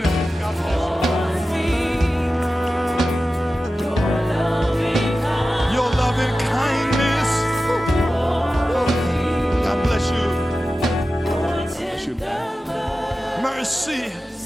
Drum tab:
CC |x-----------|------------|------------|
HH |--xx-xx-xx-x|x-xx-xx-xx-x|x-xx-xx-xx-x|
SD |---o-----o--|---o-----o--|---o-----o--|
BD |o-o--oo-----|o-o--oo-----|o-o--oo-----|